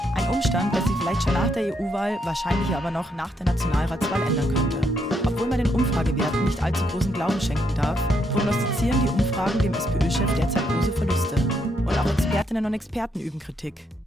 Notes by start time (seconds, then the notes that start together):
Already playing: G#5
0.03 A#1, muted clean electric guitar stroke, closed hi-hat
0.17 A#1 G#3 C#4 F4 C5 F5, closed hi-hat
0.32 closed hi-hat
0.44 A#2 C#3 F3 G#3 C4, muted clean electric guitar stroke, kick, closed hi-hat, low conga
0.58 G#3 C#4 F4 C#5 G#5, closed hi-hat
0.72 A#5, muted clean electric guitar stroke, snare, high conga
0.86 A#2 C#6, kick, closed hi-hat, high conga
1.00 G#3 C#4 F4 C5, closed hi-hat
1.13 A1, muted clean electric guitar stroke, snare, closed hi-hat
1.27 A#1 C#3 F3 G#3 C4 C#4 F4 G#4 C5 C#5, kick, snare, crash
1.35 C#4
1.69 D#5
1.82 F5
2.09 A#5
2.50 A#1 C#3 F3 G#3 C4 C#4 F4 G#4 C5, kick, snare, crash
3.46 A#1 A#3 G#4 A#4, muted clean electric guitar stroke, kick, closed hi-hat, muted conga
3.60 G#3 C#4 F4 C5, closed hi-hat
3.73 A#1 G#4, muted clean electric guitar stroke, kick, closed hi-hat, muted conga
3.87 muted clean electric guitar stroke, closed hi-hat
4.01 G#3 C#4 F4 C5, muted fingered electric bass stroke, snare, high conga
4.15 A#2 G#4, closed hi-hat
4.29 C#3 G#3 C4 A#4, muted clean electric guitar stroke, open hi-hat, muted conga
4.42 A#1 G#4, muted clean electric guitar stroke, closed hi-hat
4.55 A#1 G#3 C#4 E4 F4 C5, closed hi-hat
4.70 closed hi-hat
4.83 A#2 D#4, muted clean electric guitar stroke, kick, closed hi-hat
4.96 G#3 C#4 F4 C#5, closed hi-hat
5.10 F4, muted clean electric guitar stroke, snare, high conga
5.24 A#2 A#4, kick, closed hi-hat, high conga
5.37 G#3 C#4 F4 C5, closed hi-hat
5.51 A1, muted clean electric guitar stroke, closed hi-hat
5.65 A#1 C#3 G#3 C4, muted clean electric guitar stroke, kick, closed hi-hat, muted conga
5.79 G#3 C#4 F4 C5, closed hi-hat
5.92 A#1 G#4, muted clean electric guitar stroke, snare, closed hi-hat, muted conga
6.06 muted clean electric guitar stroke, kick, closed hi-hat
6.19 G#3 C#4 F4 C5, muted fingered electric bass stroke, snare, high conga
6.33 A#2 G#4, closed hi-hat
6.47 muted clean electric guitar stroke, kick, open hi-hat, muted conga
6.60 D#2, muted clean electric guitar stroke, closed hi-hat
6.73 F2 G#3 C#4 F4 C5, closed hi-hat
6.89 closed hi-hat
7.01 A#2, muted clean electric guitar stroke, kick, closed hi-hat, low conga
7.14 G#3 C#4 F4 C#5, closed hi-hat
7.29 snare, high conga
7.42 A#1, closed hi-hat, high conga
7.55 G#1 G#3 C#4 F4 C5, closed hi-hat
7.69 A1, muted clean electric guitar stroke, closed hi-hat
7.83 A#1 F5, muted clean electric guitar stroke, kick, closed hi-hat, muted conga
7.96 G#3 C#4 F4 C5, closed hi-hat
8.09 A#1 C3 C#3 G#3 G#4 D#5, muted clean electric guitar stroke, kick, snare, closed hi-hat, muted conga
8.23 muted clean electric guitar stroke, closed hi-hat
8.36 G#3 C#4 F4 C5, muted fingered electric bass stroke, snare, high conga
8.51 A#2 G#4, closed hi-hat
8.64 F5, muted clean electric guitar stroke, open hi-hat, muted conga
8.77 A#1, muted clean electric guitar stroke, closed hi-hat
8.91 A#1 C#3 G#3 C4 C#4 F4 C5, closed hi-hat
9.06 closed hi-hat
9.19 A#2 C#5, muted clean electric guitar stroke, kick, closed hi-hat, muted conga
9.33 G#3 C#4 F4 C#5, closed hi-hat
9.46 snare, high conga
9.60 A#2, kick, closed hi-hat, high conga
9.73 G#3 C#4 F4 C5 D#5, closed hi-hat
9.86 A1, muted clean electric guitar stroke, closed hi-hat
10.00 A#1 C#3 G#3 C4 F5, muted clean electric guitar stroke, kick, closed hi-hat, muted conga
10.14 G#3 C#4 F4 C5, closed hi-hat
10.28 A#1 G#4 E5, muted clean electric guitar stroke, snare, closed hi-hat, muted conga
10.42 F5, muted clean electric guitar stroke, kick, closed hi-hat
10.55 G#3 C#4 F4 C5, muted fingered electric bass stroke, snare, high conga
10.69 A#2 G#4, closed hi-hat
10.82 A#4, muted clean electric guitar stroke, kick, closed hi-hat, muted conga
10.96 D#2, muted clean electric guitar stroke, closed hi-hat
11.09 F2 G#3 C#4 F4 C5, closed hi-hat
11.24 closed hi-hat
11.36 A#2 C#3 G#3 C4, muted clean electric guitar stroke, kick, closed hi-hat, muted conga, low conga
11.50 G#3 C#4 F4 C#5, closed hi-hat
11.63 muted clean electric guitar stroke, high conga
11.78 A#1, high conga
11.90 C#2 G#3 C#4 F4 C5, snare
12.04 D2, muted clean electric guitar stroke, snare
12.17 D#2 F3 G3 A#3 C#4 F4 C#5 D#5, muted clean electric guitar stroke, kick, crash, muted conga
12.31 G3 C#4 F4 A#4, closed hi-hat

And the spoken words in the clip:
Ein Umstand, der sich vielleicht schon nach der EU-Wahl, wahrscheinlich aber noch nach der Nationalratswahl ändern könnte. Obwohl man den Umfragewerten nicht allzu großen Glauben schenken darf, prognostizieren die Umfragen dem SPÖ-Chef derzeit große Verluste. Und auch Expertinnen und Experten üben Kritik.